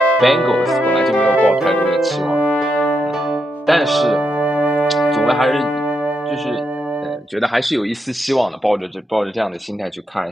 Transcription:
0.00 0.15 D4 medium
0.00 0.15 G4 medium
0.00 0.22 C5 loud
0.00 0.22 E5 medium
0.19 0.62 B2 medium
0.19 0.63 B2 medium
0.19 0.62 D4 medium
0.19 0.63 G4 medium
0.19 0.68 B4 medium
0.19 0.70 D5 medium
0.66 1.57 C3 medium
0.66 1.63 C3 medium
0.66 0.74 E4 loud
0.66 1.14 E5 medium
0.72 0.83 D4 medium
0.81 1.12 E4 loud
1.12 1.57 C4 medium
1.12 1.36 G4 loud
1.12 1.57 G4 medium
1.12 1.61 E5 medium
1.37 1.48 A4 loud
1.61 2.06 E3 medium
1.61 2.10 E3 medium
1.61 2.06 C4 soft
1.61 1.84 G4 medium
1.61 2.07 G4 medium
1.61 2.13 C5 medium
1.85 1.96 E4 medium
2.10 3.36 D3 medium
2.10 3.38 D3 medium
2.10 3.37 D4 loud
2.10 3.41 D5 medium
2.62 3.10 A3 soft
2.62 3.10 D4 medium
3.13 3.63 A3 soft
3.13 3.64 D4 medium
3.67 7.14 D3 medium
3.67 7.14 D4 medium
3.67 7.14 D5 medium
3.74 7.20 F#3 medium
3.81 7.27 A3 medium
3.88 7.35 D4 medium
3.95 7.41 A4 medium

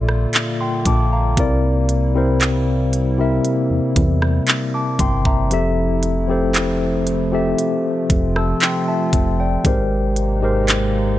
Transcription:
0.00 0.27 A#1 medium
0.00 1.39 A#2 medium
0.00 1.33 D3 medium
0.00 5.47 G3 medium
0.00 1.39 A#3 medium
0.00 5.47 A#3 medium
0.00 1.33 F4 medium
0.00 1.39 F4 medium
0.00 1.39 A4 medium
0.00 1.39 D5 medium
0.00 0.35 E5 loud
0.09 cross-stick medium
0.33 clap loud
0.33 closed hi-hat medium
0.61 0.85 G5 medium
0.61 0.85 C6 medium
0.85 1.39 A#1 loud
0.85 1.11 A5 medium
0.85 1.11 D6 medium
0.85 kick medium
0.85 closed hi-hat medium
1.12 1.61 F5 medium
1.12 1.61 A#5 medium
1.37 3.40 C2 loud
1.37 1.99 C3 medium
1.37 11.18 C3 medium
1.37 1.99 C4 medium
1.37 5.47 E4 medium
1.37 2.00 E4 medium
1.37 2.00 A#4 medium
1.37 2.01 D5 loud
1.37 kick loud
1.37 closed hi-hat medium
1.89 closed hi-hat medium
2.14 2.97 C3 medium
2.14 2.98 C4 medium
2.14 2.98 E4 medium
2.14 2.98 A#4 medium
2.14 2.99 C5 medium
2.41 clap loud
2.41 closed hi-hat medium
2.93 closed hi-hat medium
3.17 4.83 C3 medium
3.17 4.84 C4 medium
3.17 4.84 E4 medium
3.17 4.85 A#4 medium
3.17 3.97 E5 medium
3.45 closed hi-hat medium
3.71 3.81 E2 medium
3.96 4.40 E2 medium
3.96 kick loud
3.96 closed hi-hat medium
4.22 cross-stick medium
4.47 clap loud
4.47 closed hi-hat medium
4.74 4.99 A5 medium
4.74 4.98 D6 medium
4.99 5.53 G1 medium
4.99 5.25 G5 medium
4.99 5.24 C6 medium
4.99 kick medium
4.99 closed hi-hat medium
5.25 5.52 E5 medium
5.25 5.75 A#5 medium
5.25 kick medium
5.50 7.54 F1 loud
5.50 6.13 F3 medium
5.50 9.61 F3 medium
5.50 9.61 A3 medium
5.50 6.13 C4 medium
5.50 7.56 E4 medium
5.50 6.13 G4 medium
5.50 6.14 A4 medium
5.50 6.14 E5 loud
5.50 closed hi-hat medium
6.03 closed hi-hat medium
6.28 7.11 F3 medium
6.28 7.11 C4 medium
6.28 7.12 G4 medium
6.28 7.12 A4 medium
6.28 7.13 C5 medium
6.54 clap loud
6.54 closed hi-hat medium
7.07 closed hi-hat medium
7.31 8.97 F3 medium
7.31 8.97 C4 medium
7.31 8.98 G4 medium
7.31 8.98 A4 medium
7.31 8.11 E5 medium
7.58 9.63 F4 medium
7.58 closed hi-hat medium
8.10 8.54 F1 medium
8.10 kick medium
8.10 closed hi-hat medium
8.36 8.61 A5 medium
8.36 8.61 E6 medium
8.36 cross-stick medium
8.60 8.87 G5 medium
8.60 8.86 C6 medium
8.60 clap loud
8.60 closed hi-hat medium
8.88 9.37 E5 medium
8.88 9.37 A5 medium
9.13 9.57 F1 medium
9.13 kick medium
9.13 closed hi-hat medium
9.40 9.89 D5 medium
9.40 9.89 G5 medium
9.64 11.18 G#1 loud
9.64 10.26 G#2 medium
9.64 11.18 G#3 medium
9.64 10.27 G#3 medium
9.64 11.18 A#3 medium
9.64 11.18 D#4 medium
9.64 10.27 G4 medium
9.64 10.28 A#4 medium
9.64 10.28 C5 medium
9.64 kick loud
9.64 closed hi-hat medium
10.16 closed hi-hat medium
10.41 11.18 G#2 medium
10.41 11.18 G#3 medium
10.41 11.18 G4 medium
10.41 11.18 A#4 medium
10.41 11.18 C5 medium
10.68 clap loud
10.68 closed hi-hat medium

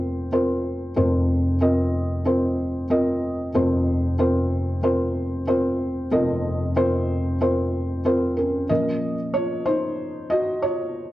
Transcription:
0.00 0.93 F1 medium
0.00 0.93 F2 medium
0.00 0.32 C4 medium
0.00 0.32 F4 medium
0.00 0.32 A#4 medium
0.00 0.33 C5 medium
0.32 0.91 C4 medium
0.32 0.91 F4 medium
0.32 0.91 A#4 medium
0.32 0.91 C5 medium
0.96 3.51 F1 medium
0.96 3.50 F2 medium
0.96 1.55 C4 medium
0.96 1.55 F4 medium
0.96 1.55 A#4 medium
0.96 1.56 C5 medium
1.61 2.20 C4 medium
1.61 2.20 F4 medium
1.61 2.20 A#4 medium
1.61 2.20 D#5 medium
2.25 2.84 C4 medium
2.25 2.84 F4 medium
2.25 2.84 A#4 medium
2.25 2.85 C5 medium
2.90 3.49 C4 medium
2.90 3.49 F4 medium
2.90 3.49 A#4 medium
2.90 3.49 D#5 medium
3.54 6.08 F1 medium
3.54 6.08 F2 medium
3.54 4.13 C4 medium
3.54 4.13 F4 medium
3.54 4.13 A#4 medium
3.54 4.13 C5 medium
4.18 4.77 C4 medium
4.18 4.77 F4 medium
4.18 4.77 A#4 medium
4.18 4.78 C5 medium
4.83 5.42 C4 medium
4.83 5.42 F4 medium
4.83 5.42 A#4 medium
4.83 5.42 C5 medium
5.47 6.06 C4 medium
5.47 6.06 F4 medium
5.47 6.06 A#4 medium
5.47 6.07 C5 medium
6.12 8.66 F1 medium
6.12 8.66 F2 medium
6.12 6.71 C4 medium
6.12 6.71 F4 medium
6.12 6.71 A#4 medium
6.12 6.71 D#5 medium
6.76 7.35 C4 medium
6.76 7.35 F4 medium
6.76 7.35 A#4 medium
6.76 7.35 C5 loud
7.41 7.99 C4 medium
7.41 8.00 F4 medium
7.41 8.00 A#4 medium
7.41 8.00 C5 medium
8.05 8.64 C4 medium
8.05 8.64 F4 medium
8.05 8.35 A#4 medium
8.05 8.64 C5 medium
8.37 8.68 C#4 medium
8.37 8.70 A#4 medium
8.69 9.14 A#2 medium
8.69 9.14 F3 soft
8.69 9.15 C#4 medium
8.69 9.31 A#4 medium
8.69 9.30 D#5 medium
9.34 9.65 F4 medium
9.34 9.67 C#5 medium
9.66 10.27 D#4 medium
9.66 10.26 C5 loud
10.30 10.61 F#4 medium
10.30 10.64 D#5 medium
10.62 11.12 F4 medium
10.62 11.12 C#5 medium

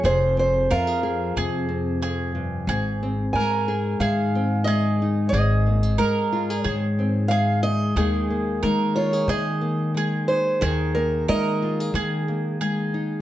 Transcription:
0.00 0.67 F1 loud
0.00 2.00 F2 medium
0.00 0.69 F3 medium
0.00 0.37 C4 medium
0.00 0.70 G#4 medium
0.05 0.69 G#4 medium
0.05 0.35 C5 medium
0.37 1.68 C4 medium
0.37 0.72 C5 medium
0.70 1.34 F2 loud
0.70 2.69 F3 medium
0.70 0.87 F4 medium
0.70 1.35 A#4 medium
0.70 1.33 F5 medium
0.87 1.02 G#4 medium
1.03 3.68 G#4 medium
1.36 2.65 F2 loud
1.36 2.69 C3 medium
1.36 2.02 G#4 medium
1.69 3.02 C4 medium
2.02 2.34 F2 medium
2.02 2.67 G#4 medium
2.35 2.68 G2 medium
2.67 3.31 G#1 loud
2.67 5.29 G#2 medium
2.67 3.34 G#4 medium
3.03 4.34 C4 medium
3.33 3.97 G#2 medium
3.33 4.68 G#3 medium
3.33 5.02 D#4 medium
3.33 4.00 A#4 medium
3.33 4.00 G#5 loud
3.68 5.70 G#4 medium
4.00 5.29 G#2 loud
4.00 5.29 D#3 medium
4.00 4.66 G#4 medium
4.00 4.69 F5 medium
4.35 5.30 C4 medium
4.64 5.70 G#3 medium
4.64 5.32 G#4 medium
4.64 5.28 D#5 medium
5.02 5.99 D#4 medium
5.29 5.96 G#1 loud
5.29 6.64 D#5 medium
5.34 7.94 G#2 medium
5.34 5.98 G#4 medium
5.67 5.83 A#3 medium
5.83 6.97 C4 soft
5.98 6.62 G#2 medium
5.98 7.29 G#3 medium
5.98 7.64 D#4 medium
5.98 6.64 A#4 medium
6.33 6.50 F4 medium
6.50 7.98 G#4 medium
6.64 7.93 G#2 loud
6.64 7.94 D#3 medium
6.64 7.30 G#4 medium
6.64 7.35 C#5 medium
6.99 7.94 C4 medium
7.28 7.96 G#3 medium
7.28 7.96 G#4 medium
7.28 7.61 F5 medium
7.63 7.98 D#4 medium
7.63 8.95 D#5 medium
7.96 8.60 D#2 loud
7.96 9.29 D#3 medium
7.96 8.63 G#3 medium
7.96 8.30 A#3 medium
7.96 8.64 D#4 medium
7.96 8.62 G#4 medium
7.96 8.96 G#4 medium
8.30 9.60 A#3 medium
8.63 9.26 D#3 medium
8.63 9.93 G#3 medium
8.63 10.29 D#4 medium
8.63 9.28 A#4 medium
8.96 9.13 F4 medium
8.96 9.29 C#5 medium
9.13 10.62 G#4 medium
9.28 10.57 D#3 loud
9.28 10.58 D#3 medium
9.28 9.94 G#4 medium
9.28 9.91 D#5 medium
9.61 10.93 A#3 medium
9.94 10.57 G#3 medium
9.94 10.61 G#4 medium
10.28 11.29 D#4 medium
10.28 10.62 C5 medium
10.61 11.24 D#2 loud
10.61 11.93 D#3 medium
10.61 11.26 G#4 medium
10.61 10.92 A#4 medium
10.95 12.26 A#3 medium
10.95 11.25 A#4 medium
11.28 11.91 D#3 medium
11.28 12.59 G#3 medium
11.28 12.93 D#4 medium
11.28 11.93 A#4 medium
11.28 11.90 D#5 loud
11.62 11.80 F4 medium
11.80 13.21 G#4 medium
11.94 13.21 D#3 loud
11.94 13.21 D#3 medium
11.94 12.59 G#4 medium
12.28 13.21 A#3 medium
12.60 13.21 G#3 medium
12.60 13.21 G#4 medium
12.94 13.21 D#4 medium

